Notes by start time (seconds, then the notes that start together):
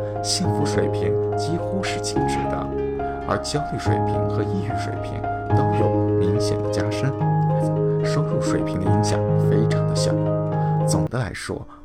Already playing: G#2 G#4 C5 F5 G#5
0.16 F5
0.44 G#2 G#5
0.73 C5
0.88 G#3
1.04 G#4
1.32 F5
1.59 C5
1.86 F5
2.16 C#2 G#5
2.45 D#5
2.72 G#4
2.99 F5
3.29 D#5
3.56 F5
3.86 G#2 G#5
4.14 D#5
4.43 G#4
4.70 F5
4.96 D#5
5.24 F5
5.50 G#2 G#5
5.79 C5
5.94 D#4
6.08 G#4
6.35 D#5
6.64 C5
6.77 D#4
6.92 D#5
7.20 D#3 G#5
7.49 C5
7.62 D#4
7.76 G#4
8.03 D#5
8.31 C5
8.46 D#4
8.60 D#5
8.86 G#2 G#5
9.13 C5
9.28 D#3
9.44 G#4
9.71 D#5
9.97 C5
10.11 D#4
10.26 D#5
10.52 D#3 G#5
10.80 C5
10.93 D#4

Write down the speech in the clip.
幸福水平几乎是静止的，而焦虑水平和抑郁水平都有明显的加深。收入水平的影响非常的小。总的来说。